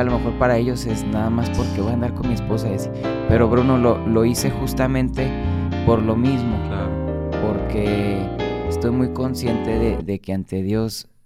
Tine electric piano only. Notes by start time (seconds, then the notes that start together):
Already playing: B3 D#4 F#4 A#4 B4
0.08 D3 G#3 C4
0.89 D3 G#3 C4
2.23 C3 G3
2.51 C4 G4 A4 C5
2.79 D4 D5
3.05 E4 A4 C5 E5
4.64 D3 G#3 C4
5.44 D3 G#3 C4
6.80 C4 C5
7.08 D4 G4 A#4 D5
7.31 F3 G3 D#4 G4 A#4 D5 D#5
8.68 G#4
8.93 B3
9.21 D4
9.45 F#3 G#3 D4 F#4
9.76 G#4
9.93 B4